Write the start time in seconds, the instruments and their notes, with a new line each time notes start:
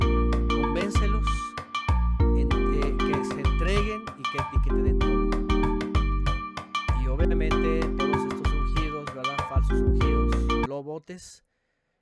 0.01 808-style bass A#1, marimba A#3 D4 F4 A#4, high agogo
0.33 cajon slap
0.49 808-style bass G#1, marimba A#3 D4 F4 A#4, cajon slap, high agogo
0.63 cajon slap, low woodblock
0.81 cajon slap
0.95 808-style bass G#1, cajon slap, high agogo
1.12 cajon slap
1.27 cajon slap, high agogo
1.58 cajon slap
1.75 cajon slap, high agogo
1.88 808-style bass A#1, cajon slap, low woodblock
2.20 808-style bass A#1, marimba A#3 D4 F4 A#4, cajon slap
2.37 cajon slap
2.51 808-style bass F1, marimba G#3 C4 F4 G4, cajon bass, high agogo
2.82 cajon slap
2.99 marimba G#3 C4 F4 G4, cajon slap, high agogo
3.13 cajon bass, low woodblock
3.31 cajon slap
3.45 808-style bass G1, cajon slap, high agogo
3.62 cajon slap
3.76 cajon bass, high agogo
4.07 cajon slap
4.25 cajon slap, high agogo
4.38 cajon bass, cajon slap, low woodblock
4.56 808-style bass F1
4.70 marimba G#3 C4 F4 G4, cajon slap
4.87 808-style bass F1, cajon slap
5.01 808-style bass D#1, marimba G3 A#3 D#4 G4, cajon bass, high agogo
5.32 cajon slap
5.49 808-style bass D#1, marimba G3 A#3 D#4 G4, cajon slap, high agogo
5.63 cajon bass, low woodblock
5.81 cajon slap
5.95 808-style bass G1, cajon slap, high agogo
6.12 cajon slap
6.26 cajon bass, high agogo
6.57 cajon slap
6.75 cajon slap, high agogo
6.88 808-style bass G1, cajon bass, cajon slap, low woodblock
7.20 808-style bass F1, marimba G#3 C4 F4 G4, cajon slap
7.37 cajon slap
7.51 marimba G#3 C4 F4 G4, cajon bass, high agogo
7.82 cajon slap
7.99 marimba G#3 C4 F4 G4, cajon slap, high agogo
8.13 cajon bass, low woodblock
8.31 cajon slap
8.45 808-style bass F1, cajon slap, high agogo
8.62 cajon slap
8.76 cajon bass, high agogo
9.07 cajon slap
9.24 cajon slap, high agogo
9.38 cajon bass, cajon slap, low woodblock
9.56 808-style bass G1
9.70 marimba G#3 C4 F4 G4, cajon slap
9.87 808-style bass G#1, cajon slap
10.01 808-style bass A#1, marimba A#3 D4 F4 A#4, cajon bass, high agogo
10.32 cajon slap
10.49 808-style bass G#1, marimba A#3 D4 F4 A#4, cajon slap, high agogo